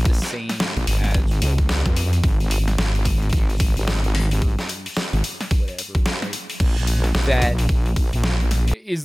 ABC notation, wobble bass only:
X:1
M:4/4
L:1/16
Q:"Swing 16ths" 1/4=110
K:Bbm
V:1 name="Wobble bass" clef=bass
B,,, z4 B,,, A,,,4 D,,3 F,,3 | A,,,4 A,,,4 A,,,3 A,,,4- A,,,- | A,,, z4 A,,, z8 z2 | B,,,4 B,,,4 B,,,3 B,,,4- B,,, |]